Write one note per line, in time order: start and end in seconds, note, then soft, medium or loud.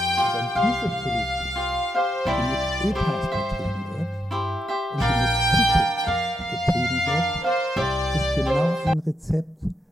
0.00 0.17 F2 medium
0.00 0.16 F4 medium
0.00 0.17 G4 medium
0.00 0.17 C5 medium
0.00 0.17 F5 medium
0.00 0.44 G5 loud
0.17 0.55 F4 medium
0.17 0.55 G4 medium
0.17 0.55 C5 medium
0.17 0.54 F5 medium
0.47 0.55 G5 medium
0.55 0.76 C2 medium
0.55 1.56 G4 soft
0.55 1.56 C5 soft
0.55 1.56 F5 medium
0.55 0.87 F5 medium
0.85 1.76 C2 medium
0.91 1.92 F5 medium
1.56 1.94 F4 soft
1.56 1.94 G4 soft
1.56 1.94 C5 soft
1.56 1.93 F5 soft
1.95 2.25 G4 soft
1.95 2.26 C5 soft
1.95 2.27 C5 medium
1.95 2.26 F5 soft
2.25 2.95 C2 medium
2.25 2.94 E4 medium
2.25 2.94 G4 medium
2.25 2.95 C5 medium
2.25 2.96 D5 medium
2.25 2.95 E5 medium
2.95 3.33 E4 medium
2.95 3.31 G4 medium
2.95 4.29 C5 medium
2.95 3.31 C5 medium
2.95 3.30 E5 medium
3.32 3.53 G2 medium
3.32 4.31 G4 soft
3.32 4.31 C5 medium
3.32 4.31 E5 medium
3.64 4.53 G2 medium
4.31 4.69 E4 medium
4.31 4.68 G4 soft
4.31 4.68 C5 medium
4.31 4.67 E5 medium
4.68 5.00 G4 soft
4.68 5.00 C5 medium
4.68 5.00 E5 medium
4.99 5.69 A#1 medium
4.99 5.66 D4 medium
4.99 5.67 A#4 medium
4.99 5.68 D5 medium
4.99 5.68 F5 medium
4.99 5.95 G5 loud
5.68 6.06 D4 medium
5.68 6.06 A#4 medium
5.68 6.06 D5 medium
5.68 6.05 F5 medium
5.98 6.06 G5 medium
6.06 6.27 F2 medium
6.06 7.06 A#4 soft
6.06 7.07 D5 soft
6.06 7.06 F5 medium
6.06 6.38 F5 medium
6.39 7.29 F2 medium
6.39 7.42 F5 medium
7.06 7.45 D4 soft
7.06 7.45 A#4 soft
7.06 7.44 D5 medium
7.06 7.43 F5 soft
7.44 7.76 A#4 soft
7.44 7.77 C5 medium
7.44 7.76 D5 soft
7.44 7.76 F5 soft
7.76 8.47 C2 medium
7.76 8.44 G4 medium
7.76 8.46 C5 medium
7.76 8.48 D5 medium
7.76 8.46 E5 medium
7.76 8.46 G5 medium
8.46 8.85 G4 medium
8.46 8.85 C5 medium
8.46 8.85 E5 medium
8.46 8.85 G5 medium
8.50 8.93 C5 medium
8.85 8.93 G2 medium
8.85 8.93 C5 soft
8.85 8.93 E5 soft
8.85 8.93 G5 medium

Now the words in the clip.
Aber diese Politik, die mit EPAS betrieben wird und die mit TTIP getrieben wird, ist genau ein Rezept,